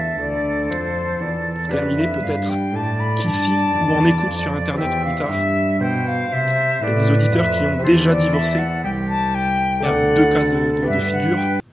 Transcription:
Already playing: lute E2 D4 F4 A4, cello E2, oboe A4, flute E5
0.18 cello D2, lute D2, flute D5
0.70 cello F2, lute F2, flute C5
1.20 cello E2, lute E2, flute D5
1.68 lute F2 D4 G4 B4, oboe B4
1.72 cello F2, flute D5
1.97 flute E5
2.23 cello G2, lute G2, flute F5
2.49 flute G5
2.74 lute A2, cello A2, oboe D5, flute A5
3.00 flute B5
3.24 lute G2, cello G2, flute A5
3.75 lute E2, cello E2
4.27 lute F2, cello F2
4.73 lute C4 G4 C5
4.77 lute E2, cello E2, oboe E5, flute G5
5.05 flute F5
5.29 lute G2, cello G2, flute E5
5.80 lute B2, cello B2, oboe C5, flute G5
6.08 flute F5
6.30 lute C3, cello C3, flute E5
6.81 lute A2, cello A2, oboe B4, flute D5
7.32 lute F2, cello F2, flute E5
7.78 lute C4 G4 C5
7.83 lute E2, cello E2, oboe A4, flute C5
8.09 flute D5
8.34 flute E5
8.58 flute F#5
8.84 cello C2, oboe G4, flute G5
9.09 flute A5
9.35 flute G5
9.80 lute A3 A4 D5
9.85 lute D2, cello D2, oboe A4, flute F#5
10.82 lute B3 G4 B4
10.87 lute G2, cello G2, oboe B4, flute E5
11.12 flute F#5
11.38 flute G5

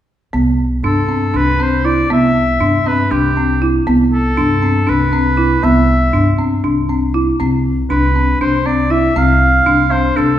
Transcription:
0.33 upright bass C2, marimba B3
0.83 upright bass G2, marimba D4, oboe A4
1.09 marimba C4
1.34 upright bass C2, marimba D4, oboe B4
1.60 marimba C4, oboe C5
1.85 marimba E4, oboe D5
2.10 upright bass C2, marimba B3, oboe E5
2.60 upright bass G2, marimba D4
2.86 marimba C4, oboe B4
3.11 upright bass C2, marimba D4, oboe G4
3.37 marimba C4
3.62 marimba E4
3.87 upright bass C2, marimba B3
4.13 oboe A4
4.37 upright bass G2, marimba D4
4.62 marimba C4
4.87 upright bass C2, marimba D4, oboe B4
5.13 marimba C4
5.37 marimba E4
5.63 upright bass C2, marimba B3, oboe E5
6.13 upright bass G2, marimba D4
6.38 marimba C4
6.64 upright bass C2, marimba D4
6.89 marimba C4
7.14 marimba E4
7.40 upright bass C2, marimba C4
7.90 upright bass C2, marimba D4, oboe B4
8.16 marimba C4
8.41 upright bass C2, marimba D4, oboe C5
8.66 marimba C4, oboe D5
8.90 marimba E4, oboe E5
9.16 upright bass C2, marimba C4, oboe F5
9.66 upright bass C2, marimba D4
9.91 marimba C4, oboe C5
10.17 upright bass C2, marimba D4, oboe A4

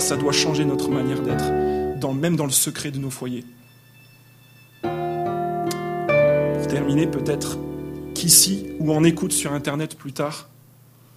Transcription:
Already playing: steel-string acoustic guitar D2 D3 F#3 C4 F#4, resonator guitar played with a steel bar A5
0.14 steel-string acoustic guitar D3
0.91 steel-string acoustic guitar C4
1.29 steel-string acoustic guitar D2 F#4
4.83 steel-string acoustic guitar D#2 F4
5.26 steel-string acoustic guitar G3
5.66 steel-string acoustic guitar F4
6.08 steel-string acoustic guitar D2, resonator guitar played with a steel bar D5
6.13 steel-string acoustic guitar D3
6.18 steel-string acoustic guitar F#3
6.22 steel-string acoustic guitar B3
6.27 steel-string acoustic guitar E4

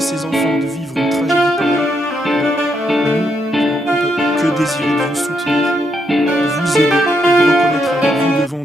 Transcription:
Already playing: saxophone section C#4
0.32 clean electric guitar C#4 E4 A4
0.96 clean electric guitar C#4 E4 A4
1.29 saxophone section F4
1.57 clean electric guitar D4 F4, saxophone section G4
1.62 saxophone section F4, clean electric guitar A4
1.78 saxophone section D4
2.10 saxophone section C4
2.25 clean electric guitar D4 F4 A4
2.43 saxophone section D4
2.57 saxophone section D4
2.73 saxophone section A3
2.89 clean electric guitar D4 F4 A4
3.04 saxophone section A3
3.53 clean electric guitar D4 F4 A4
3.86 saxophone section F4
4.18 clean electric guitar D4 F4 A4, saxophone section F4
4.35 saxophone section D4
4.51 saxophone section C4
4.68 saxophone section D4
4.82 clean electric guitar D4 F4 A4
4.99 saxophone section C4
5.17 saxophone section F4
5.46 clean electric guitar D4 F4 A4
5.94 clean electric guitar G5
6.09 clean electric guitar D4 F4 A4 F5
6.26 saxophone section D4, clean electric guitar C#5
6.59 saxophone section F4
6.74 clean electric guitar D4 F4 A4, saxophone section A4
6.91 saxophone section G4
7.06 saxophone section F4
7.24 saxophone section F4
7.39 clean electric guitar D4 F4 A4
7.71 saxophone section C#4
7.87 saxophone section C4
8.02 saxophone section C#4, clean electric guitar C#4 E4 A4
8.19 saxophone section C#4

